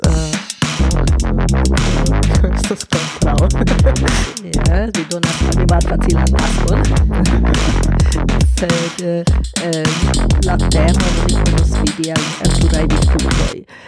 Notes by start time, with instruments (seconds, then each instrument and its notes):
0.04 wobble bass F1, kick, closed hi-hat, crash
0.33 snare, closed hi-hat
0.50 closed hi-hat
0.62 snare, closed hi-hat
0.79 wobble bass C2
0.91 wobble bass F1, closed hi-hat
1.07 kick, closed hi-hat
1.20 closed hi-hat
1.49 wobble bass C2, closed hi-hat
1.65 closed hi-hat
1.77 wobble bass D#1, snare, closed hi-hat
2.06 wobble bass G#1, closed hi-hat
2.23 snare, closed hi-hat
2.35 kick, closed hi-hat
2.64 snare, closed hi-hat
2.81 closed hi-hat
2.93 snare, closed hi-hat
3.22 wobble bass F1, closed hi-hat
3.38 kick, closed hi-hat
3.50 closed hi-hat
3.67 snare
3.79 wobble bass C2, kick, closed hi-hat
3.96 snare, closed hi-hat
4.08 wobble bass F1, snare, closed hi-hat
4.37 closed hi-hat
4.54 wobble bass D#1, closed hi-hat
4.66 wobble bass F1, kick, closed hi-hat
4.95 snare, closed hi-hat
5.11 closed hi-hat
5.23 snare, closed hi-hat
5.29 closed hi-hat
5.33 closed hi-hat
5.40 wobble bass C2
5.52 wobble bass F1, closed hi-hat
5.69 kick, closed hi-hat
5.81 closed hi-hat
6.10 wobble bass C2, closed hi-hat
6.27 closed hi-hat
6.39 wobble bass D#1, snare, closed hi-hat
6.68 wobble bass G#1, closed hi-hat
6.85 snare, closed hi-hat
6.97 kick, closed hi-hat
7.26 wobble bass A#1, snare, closed hi-hat
7.54 wobble bass G#1, snare, closed hi-hat
7.71 wobble bass F1
7.83 closed hi-hat
8.00 kick, closed hi-hat
8.12 wobble bass F1, closed hi-hat
8.29 snare
8.41 kick, closed hi-hat
8.57 snare, closed hi-hat
8.70 snare, closed hi-hat
8.98 closed hi-hat
9.27 wobble bass F1, kick, closed hi-hat, tambourine
9.44 tambourine
9.56 snare, closed hi-hat, tambourine
9.73 closed hi-hat, tambourine
9.85 snare, closed hi-hat, tambourine
10.02 wobble bass C2, tambourine
10.14 wobble bass F1, closed hi-hat, tambourine
10.30 kick, closed hi-hat, tambourine
10.43 closed hi-hat, tambourine
10.59 tambourine
10.71 wobble bass C2, closed hi-hat, tambourine
10.88 tambourine
10.94 closed hi-hat
11.00 wobble bass D#1, snare, closed hi-hat, tambourine
11.17 tambourine
11.29 wobble bass G#1, closed hi-hat, tambourine
11.46 snare, closed hi-hat, tambourine
11.58 kick, closed hi-hat, tambourine
11.75 tambourine
11.87 snare, closed hi-hat, tambourine
12.04 closed hi-hat, tambourine
12.16 snare, closed hi-hat, tambourine
12.33 tambourine
12.45 wobble bass F1, closed hi-hat, tambourine
12.50 tambourine
12.54 tambourine
12.61 kick, closed hi-hat, tambourine
12.64 tambourine
12.70 tambourine
12.74 closed hi-hat, tambourine
12.90 snare
12.96 tambourine
13.02 wobble bass C2, kick, closed hi-hat, tambourine
13.19 snare, closed hi-hat, tambourine
13.31 wobble bass F1, snare, closed hi-hat, tambourine
13.48 tambourine